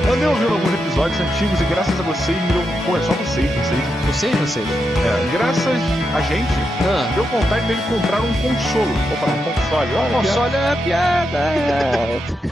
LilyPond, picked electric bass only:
\new Staff \with { instrumentName = "Picked electric bass" } { \clef bass \time 4/4 \key e \mixolydian \tempo 4 = 98 e,8 r16 e8 e8 d,16 cis,8 cis,16 r16 cis,16 r16 cis,16 r16 | a,,8 r16 a,,16 r16 cis,8 e,16 d,8 cis,16 r16 d16 r16 d,8 | e,8 r16 e8 e8 d,16 cis,8 cis,16 r16 cis,16 r16 cis,16 r16 | a,,8 r16 a,,16 r16 cis,8 cis,16 d,8 cis,16 r16 d16 r16 e,,8~ |
e,,1 | }